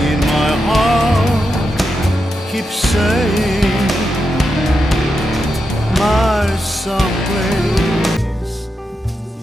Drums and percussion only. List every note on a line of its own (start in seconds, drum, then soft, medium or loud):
0.22 kick loud
0.22 crash medium
0.49 crash medium
0.75 kick loud
0.75 crash medium
1.01 crash medium
1.27 crash medium
1.53 crash medium
1.79 kick loud
1.79 snare loud
1.79 crash medium
2.05 crash medium
2.31 crash medium
2.58 crash medium
2.84 kick loud
2.84 crash medium
3.10 crash medium
3.37 crash medium
3.63 kick loud
3.63 crash medium
3.89 snare loud
3.89 crash medium
4.15 crash medium
4.40 kick loud
4.40 crash medium
4.66 crash medium
4.91 kick loud
4.91 crash medium
5.18 crash medium
5.33 snare soft
5.43 crash medium
5.70 crash medium
5.96 kick loud
5.96 snare loud
5.96 crash medium
6.24 crash medium
6.48 crash medium
6.73 crash medium
7.00 kick loud
7.00 crash medium
7.26 crash medium
7.41 snare soft
7.51 crash medium
7.77 kick loud
7.77 crash medium
8.04 snare loud
8.04 crash medium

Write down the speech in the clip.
in my heart keeps saying, My someplace